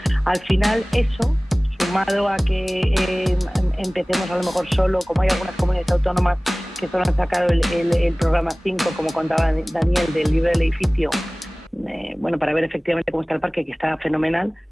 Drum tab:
HH |x-x-x-x-x-x-x-x-|x-x-x-xxx-x-x-ox|x-x-x-x-x-x-x-x-|x-x-x-x-x-x-x-x-|
CP |----x-------x---|----x-------x---|----x-------x---|----x-------x---|
SD |----o-------o---|----o-------o---|----o-------o---|----o-------o---|
BD |o--o--o-o-o-----|o--o--o-o-------|o--o--o-o-o-----|o--o--o-o-------|

HH |x-x-x-x-x-x-x-x-|
CP |----x-------x---|
SD |----o-------o---|
BD |o--o--o-o-o-----|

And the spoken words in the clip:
al final eso sumado a que eh, empecemos a lo mejor solo, como hay algunas comunidades autónomas que solo han sacado el, programa 5, como contaba Daniel, del libro del edificio, eh, bueno, para ver efectivamente cómo está el parque, que está fenomenal,